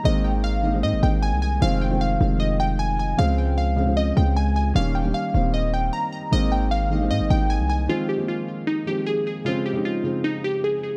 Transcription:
<<
  \new Staff \with { instrumentName = "Synth keys" } { \time 4/4 \key f \minor \tempo 4 = 153 ees''8 g''8 f''4 ees''8 g''8 aes''8 aes''8 | f''8 g''8 f''4 ees''8 g''8 aes''8 aes''8 | f''8 g''8 f''4 ees''8 g''8 aes''8 aes''8 | f''8 g''8 f''4 ees''8 g''8 bes''8 bes''8 |
ees''8 g''8 f''4 ees''8 g''8 aes''8 aes''8 | f'8 g'8 f'4 ees'8 g'8 aes'8 aes'8 | f'8 g'8 f'4 ees'8 g'8 aes'8 aes'8 | }
  \new Staff \with { instrumentName = "Felt piano" } { \clef bass \time 4/4 \key f \minor <ees aes bes c'>4~ <ees aes bes c'>16 r16 <ees aes bes ees'>16 <ees aes bes c'>8. <ees aes bes ees'>4~ <ees aes bes ees'>16 r16 | <ees f aes c'>8. <ees f aes c'>8. <ees f aes c'>4.~ <ees f aes c'>16 r8. | <des f aes c'>4~ <des f aes c'>16 r16 <des f aes c'>16 <des f aes c'>8. <des f aes c'>4~ <des f aes c'>16 r16 | <ees g bes des'>8. <ees g bes des'>8. <ees g bes c'>4.~ <ees g bes c'>16 r8. |
<ees aes bes c'>4~ <ees aes bes c'>16 r16 <ees aes bes ees'>16 <ees aes bes c'>8. <ees aes bes ees'>4~ <ees aes bes ees'>16 r16 | <ees f aes c'>8. <ees f aes bes>4. r16 <ees f aes c'>4~ <ees f aes c'>16 r16 | <des f aes c'>8. <des f aes ees'>8. <des f aes c'>4.~ <des f aes c'>16 r8. | }
  \new Staff \with { instrumentName = "808-style bass" } { \clef bass \time 4/4 \key f \minor aes,,2 aes,16 aes,,16 aes,,8. c,8. | f,,4. f,,2~ f,,8 | des,2~ des,8 des,4. | ees,,4 r8 ees,,4. r4 |
aes,,2 aes,16 aes,,16 aes,,8. c,8. | r1 | r1 | }
>>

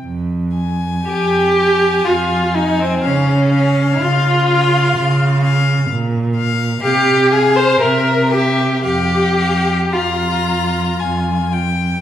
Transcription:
<<
  \new Staff \with { instrumentName = "Violin" } { \time 3/4 \key f \minor \tempo 4 = 60 r8 aes''4 aes''4 aes''8 | f''8 f''4 f''4 f''8 | r8 f''8 f''8 f''8 e''8 e''8 | f''8 f''8 bes''4 aes''8 g''8 | }
  \new Staff \with { instrumentName = "Viola" } { \time 3/4 \key f \minor r4 g'4 f'8 ees'16 c'16 | des'4 f'4. r8 | r4 g'8 aes'16 c''16 bes'8 g'8 | g'4 f'4. r8 | }
  \new Staff \with { instrumentName = "Violin" } { \time 3/4 \key f \minor r4 g'4 f'8 ees'16 c'16 | des'4 f'4. r8 | r4 g'8 aes'16 c''16 bes'8 g'8 | g'4 f'4. r8 | }
  \new Staff \with { instrumentName = "Cello" } { \clef bass \time 3/4 \key f \minor f,4 f,4 f,4 | des4 des4 des4 | bes,4 c4 c4 | f,4 f,4 f,4 | }
>>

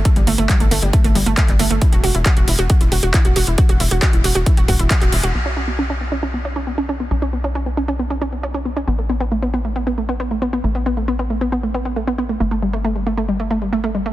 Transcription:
<<
  \new Staff \with { instrumentName = "Synth arpeggio sound" } { \time 4/4 \key g \lydian \tempo 4 = 136 a16 g16 a16 a16 g16 a16 a16 g16 a16 a16 g16 a16 a16 g16 a16 a16 | e'16 fis'16 fis'16 e'16 fis'16 fis'16 e'16 fis'16 fis'16 e'16 fis'16 fis'16 e'16 fis'16 fis'16 e'16 | fis'16 fis'16 e'16 fis'16 fis'16 e'16 fis'16 fis'16 e'16 fis'16 fis'16 e'16 fis'16 fis'16 e'16 fis'16 | b16 cis'16 cis'16 b16 cis'16 cis'16 b16 cis'16 cis'16 b16 cis'16 cis'16 b16 cis'16 cis'16 b16 |
cis'16 cis'16 b16 cis'16 cis'16 b16 cis'16 cis'16 b16 cis'16 cis'16 b16 cis'16 cis'16 b16 cis'16 | b16 a16 b16 b16 a16 b16 b16 a16 b16 b16 a16 b16 b16 a16 b16 b16 | a16 b16 b16 a16 b16 b16 a16 b16 b16 a16 b16 b16 a16 b16 b16 a16 | a16 a16 g16 a16 a16 g16 a16 a16 g16 a16 a16 g16 a16 a16 g16 a16 | }
  \new Staff \with { instrumentName = "Analog synth bass" } { \clef bass \time 4/4 \key g \lydian r16 g,,16 g,,16 g,,16 r16 g,,16 g,,16 g,,16 r16 g,,16 g,,16 g,,16 r16 g,,16 g,,16 g,,16 | r16 e,,16 e,,16 e,,16 r16 e,,16 e,,16 e,,16 r16 e,,16 e,,16 e,,16 r16 e,,16 e,,16 e,,16 | r16 e,,16 e,,16 e,,16 r16 e,,16 e,,16 e,,16 r16 e,,16 e,,16 e,,16 r16 e,,16 e,,16 e,,16 | b,,1 |
b,,1 | a,,1 | a,,1 | g,,1 | }
  \new DrumStaff \with { instrumentName = "Drums" } \drummode { \time 4/4 <hh bd>16 hh16 hho16 hh16 <hc hh bd>16 hh16 hho16 hh16 <hh bd>16 hh16 hho16 hh16 <hc hh bd>16 <hc hh>16 hho16 hh16 | <hh bd>16 hh16 hho16 hh16 <hc hh bd>16 hh16 hho16 hh16 <hh bd>16 hh16 hho16 hh16 <hc hh bd>16 hh16 hho16 hh16 | <hh bd>16 hh16 hho16 hh16 <hc hh bd>16 hh16 hho16 hh16 <hh bd>16 hh16 <hho bd>16 hh16 <hc hh bd>16 <hc hh>16 hho16 hh16 | r4 r4 r4 r4 |
r4 r4 r4 r4 | r4 r4 r4 r4 | r4 r4 r4 r4 | r4 r4 r4 r4 | }
>>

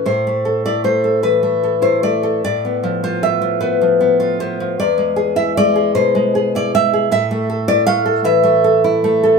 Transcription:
\new Staff \with { instrumentName = "Nylon-string guitar" } { \time 6/8 \key a \minor \tempo 4. = 51 << { c''8. d''16 c''8 b'8. c''16 d''8 | d''8. c''16 e''8 b'4 c''8 | d''8. e''16 d''8 c''8. d''16 e''8 | e''8. d''16 f''8 e''8 r4 | } \\ { a,16 a16 a'16 e'16 a16 a'16 e16 a16 a'16 e'16 a16 a'16 | a,16 b16 f16 f'16 b16 f16 b16 f16 b16 f'16 b16 f16 | e,16 gis16 gis'16 e'16 gis16 gis'16 b,16 gis16 gis'16 e'16 gis16 gis'16 | a,16 a16 a'16 e'16 a16 a'16 e16 a16 a'16 e'16 a16 a'16 | } >> }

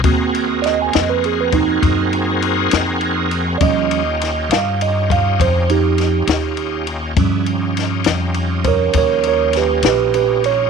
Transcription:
<<
  \new Staff \with { instrumentName = "Tine electric piano" } { \time 12/8 \key ees \dorian \tempo 4. = 67 r4 <d'' ees''>16 aes''16 ees''16 ces''16 aes'16 ces''16 ees'2. r8 | <d'' ees''>4. f''8 ees''8 f''8 c''8 <ees' g'>2 r8 | r2 r8 <bes' c'' des''>8 <bes' des''>8 <bes' des''>8 <g' ces''>8 <g' ces''>8 <g' ces''>8 des''8 | }
  \new Staff \with { instrumentName = "Tine electric piano" } { \time 12/8 \key ees \dorian <bes c' ges'>1. | <f g des'>8 r1 r4. | <f g des'>1. | }
  \new Staff \with { instrumentName = "Tonewheel organ" } { \time 12/8 \key ees \dorian <c' ges' aes' bes'>1. | <des' ees' f' g'>1. | <d' fes' ges' aes'>8 <des' ees' f' g'>1~ <des' ees' f' g'>4. | }
  \new Staff \with { instrumentName = "Upright bass" } { \clef bass \time 12/8 \key ees \dorian ees,4. f,4. ges,4. f,4. | ees,4. g,4. f,4. ees,4. | g,4. f,4. ees,4. bes,,4. | }
  \new DrumStaff \with { instrumentName = "Drums" } \drummode { \time 12/8 <bd cymr>8 cymr8 <cymr sn>8 <cymr sn>8 cymr8 <bd cymr>8 <bd cymr>8 cymr8 cymr8 <cymr sn>8 cymr8 cymr8 | <bd cymr>8 cymr8 <cymr sn>8 <cymr sn>8 cymr8 <bd cymr>8 <bd cymr>8 cymr8 <cymr sn>8 <cymr sn>8 cymr8 cymr8 | <bd cymr>8 cymr8 <cymr sn>8 <cymr sn>8 cymr8 <bd cymr>8 <bd cymr>8 cymr8 <cymr sn>8 <cymr sn>8 cymr8 cymr8 | }
>>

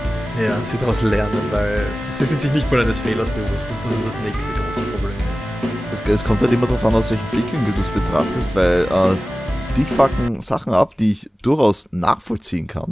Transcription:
<<
  \new Staff \with { instrumentName = "Tenor saxophone" } { \time 4/4 \key a \minor \tempo 4 = 140 d'8 e'4 g'8 a'4. r8 | c'4. d'8 e'8 c'4 d'8~ | d'8 e'4 g'8 a'4. r8 | c'4. d'8 e'8 c'4 d'8~ |
d'8 e'4 g'8 a'4. r8 | c'4. d'8 e'8 c'4 c'8 | }
  \new Staff \with { instrumentName = "Distorted electric guitar" } { \time 4/4 \key a \minor <a, e a c' e'>8 <a c' e'>8 <e a c' e'>4 <a, e a c' e'>8 <a c' e'>8 <e a c' e'>8 <a c' e'>8 | <c g c' e'>8 <g c' e'>8 <c g c' e'>4 <c g c' e'>8 <g c' e'>8 <c g c' e'>8 <g c' e'>8 | <g, d g b d'>8 <g b d'>8 <d g b d'>4 <g, d g b d'>8 <g b d'>8 <d g b d'>8 <g b d'>8 | <a, e a c' e'>8 <a c' e'>8 <e a c' e'>4 <a, e a c' e'>8 <a c' e'>8 <e a c' e'>8 <a c' e'>8 |
<a, e a c' e'>8 <a c' e'>8 <e a c' e'>4 <a, e a c' e'>8 <a c' e'>8 <e a c' e'>8 <a c' e'>8 | <c e g c' e'>8 <g c' e'>8 <e g c' e'>4 <c e g c' e'>8 <g c' e'>8 <e g c' e'>8 <g c' e'>8 | }
  \new Staff \with { instrumentName = "Overdriven electric guitar" } { \time 4/4 \key a \minor <a, e a c' e'>8 <a c' e'>8 <e a c' e'>8 <a, e a c' e'>8 <e a c' e'>8 <a, e a c' e'>8 <e a c' e'>8 <a c' e'>8 | <c g c' e'>8 <g c' e'>8 <c g c' e'>8 <c g c' e'>8 <c g c' e'>8 <c g c' e'>8 <c g c' e'>8 <g c' e'>8 | <g, d g b d'>8 <g b d'>8 <d g b d'>8 <g, d g b d'>8 <d g b d'>8 <g, d g b d'>8 <d g b d'>8 <g b d'>8 | <a, e a c' e'>8 <a c' e'>8 <e a c' e'>8 <a, e a c' e'>8 <e a c' e'>8 <a, e a c' e'>8 <e a c' e'>8 <a c' e'>8 |
<a, e a c' e'>8 <a c' e'>8 <e a c' e'>8 <a, e a c' e'>8 <e a c' e'>8 <a, e a c' e'>8 <e a c' e'>8 <a c' e'>8 | <c e g c' e'>8 <g c' e'>8 <e g c' e'>8 <c e g c' e'>8 <e g c' e'>8 <c e g c' e'>8 <e g c' e'>8 <g c' e'>8 | }
  \new Staff \with { instrumentName = "Fingered electric bass" } { \clef bass \time 4/4 \key a \minor a,,8 a,,8 a,,8 a,,8 a,,8 a,,8 d,4 | c,8 c,8 c,8 c,8 c,8 c,8 fis,,4 | g,,8 g,,8 g,,8 g,,8 g,,8 g,,8 gis,,4 | a,,8 a,,8 a,,8 a,,8 a,,8 a,,8 a,,4 |
a,,8 a,,8 a,,8 a,,8 a,,8 a,,8 g,4 | c,8 c,8 c,8 c,8 c,8 c,8 c,4 | }
  \new DrumStaff \with { instrumentName = "Drums" } \drummode { \time 4/4 <cymc bd>8 cymc8 <cymc sn>8 cymc8 <cymc bd>8 <cymc bd>8 <cymc sn>8 <cymc bd>8 | <cymc bd>8 cymc8 <cymc sn>8 cymc8 <cymc bd>8 <cymc bd>8 <cymc sn>8 <cymc bd>8 | <cymc bd>8 cymc8 <cymc sn>8 cymc8 <cymc bd>8 <cymc bd>8 <cymc sn>8 <cymc bd>8 | <cymc bd>8 cymc8 <cymc sn>8 cymc8 <cymc bd>8 <cymc bd>8 <cymc sn>8 <cymc bd>8 |
<cymc bd>8 cymc8 <cymc sn>8 cymc8 <cymc bd>8 <cymc bd>8 <cymc sn>8 <cymc bd>8 | <cymc bd>8 cymc8 <cymc sn>8 cymc8 <cymc bd>8 <cymc bd>8 <cymc sn>8 <cymc bd>8 | }
>>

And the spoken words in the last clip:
ja, sie daraus lernen, weil sie sind sich nicht mal eines Fehlers bewusst und das ist das nächste große Problem. Es, es kommt halt immer darauf an, aus welchem Blickwinkel du es betrachtest, weil äh, dich fucken Sachen ab, die ich durchaus nachvollziehen kann.